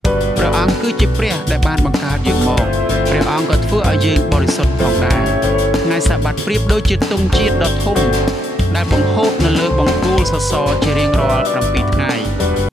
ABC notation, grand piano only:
X:1
M:4/4
L:1/8
Q:1/4=95
K:G
V:1 name="Grand piano"
[G,B,DFB] [G,B,DFAB]4 z2 [G,B,DFA] | [A,CE=Fc] [A,CEFc]3 [A,CEFc]3 [A,CEFc] | [A,^CEG^c] [A,CEG=c^c]4 z2 [A,=CDF=c]- | [A,CDFc] [A,CDFc]3 [A,CDFc]3 [A,CDFc] |
z [B,,G,DF_Bd]2 [G,=B,DF_B=B]2 [G,B,DFB]2 [G,B,DFB] |]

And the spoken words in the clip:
ព្រះអង្គគឺជាព្រះដែលបានបង្កើតយើងមកព្រះអង្គក៏ធ្វើឲ្យយើងបរិសុទ្ធផងដែរថ្ងៃសាបាតប្រៀបដូចជាទង់ជាតិដ៏ធំ ដែលបង្ហូតនៅលើបង្គោលសសរជារៀងរាល់7ថ្ងៃ